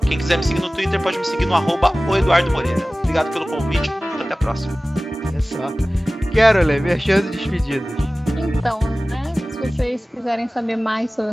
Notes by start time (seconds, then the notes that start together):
0.02 C2 A#3 D4 D#4 G4, kick, closed hi-hat, shaker
0.08 E4
0.18 closed hi-hat, shaker
0.30 G4, closed hi-hat, shaker
0.45 D2 E4, kick, closed hi-hat, shaker
0.56 snare, shaker
0.73 muted picked electric bass stroke, shaker
0.83 E2 G4, snare, closed hi-hat, shaker
0.99 A#3 D4 E4 G4, closed hi-hat, shaker
1.12 A#4, snare, closed hi-hat, shaker
1.27 A#3 D4 E4 F4, closed hi-hat, shaker
1.34 G4
1.39 G2, kick, closed hi-hat
1.55 G4, snare, closed hi-hat, shaker
1.68 snare, shaker
1.82 kick, closed hi-hat, shaker
1.94 D2 A#3 D4 E4 G4, open hi-hat
2.09 A#1, closed hi-hat, shaker
2.21 C2 A#3 D4 D#4 G4 A#4, kick, closed hi-hat, shaker
2.28 E4
2.37 C5, shaker
2.49 A#4, kick, closed hi-hat, shaker
2.64 E2 C5, closed hi-hat, shaker
2.76 snare, shaker
2.91 G4, muted picked electric bass stroke, closed hi-hat, shaker
3.04 E2 E4, kick, snare, closed hi-hat, shaker
3.18 A#3 D4 E4 G4 A#4, closed hi-hat, shaker
3.31 closed hi-hat, shaker
3.45 A#3 D4 E4 F#4 A#4, closed hi-hat, shaker
3.52 G4
3.59 D2 E4, closed hi-hat, shaker
3.74 A#3 D4 G4 D5, kick, snare, closed hi-hat, shaker
3.87 G4
4.01 A#3 D4 E4 G4 D5
4.13 A#3 D4 E4 G4
4.41 C2 A#3 D4 D#4 G4, kick, closed hi-hat, shaker
4.58 shaker
4.69 closed hi-hat, shaker
4.84 D2, closed hi-hat, shaker
4.95 A#3 D4 D#4 G4, snare, closed hi-hat, shaker
5.12 muted picked electric bass stroke, shaker
5.24 D#2, snare, closed hi-hat, shaker
5.39 kick, shaker
5.51 A#3 D4 D#4 G4, snare, closed hi-hat, shaker
5.68 shaker
5.79 F2, kick, closed hi-hat, shaker
5.95 kick, snare, shaker
6.06 A#3 D4 D#4 F4, snare, closed hi-hat, shaker
6.22 kick, shaker
6.34 D2, kick, open hi-hat, shaker
6.49 A#1, closed hi-hat, shaker
6.61 C2 A#3 D4 D#4 G4, kick, closed hi-hat, shaker
6.78 shaker
6.89 closed hi-hat, shaker
7.04 D#2, closed hi-hat, shaker
7.16 A#3 D4 D#4 A4, snare, closed hi-hat, shaker
7.32 muted picked electric bass stroke, shaker
7.44 D#2, closed hi-hat, shaker
7.59 kick, shaker
7.71 A#3 D4 D#4 G4, closed hi-hat, shaker
7.89 shaker
7.99 D2, kick, closed hi-hat, shaker
8.15 snare, shaker
8.26 C2 A#3 D4 D#4 A4, snare, closed hi-hat, shaker
8.42 shaker
8.54 A#1, kick, open hi-hat, shaker
8.69 closed hi-hat, shaker
8.81 C2 A#3 D4 D#4 G4, kick, closed hi-hat, shaker
8.96 shaker
9.08 closed hi-hat, shaker
9.24 D2, shaker
9.34 A#3 D4 D#4 G4, snare, closed hi-hat, shaker
9.52 muted picked electric bass stroke, shaker
9.64 D2, snare, closed hi-hat, shaker
9.78 kick, shaker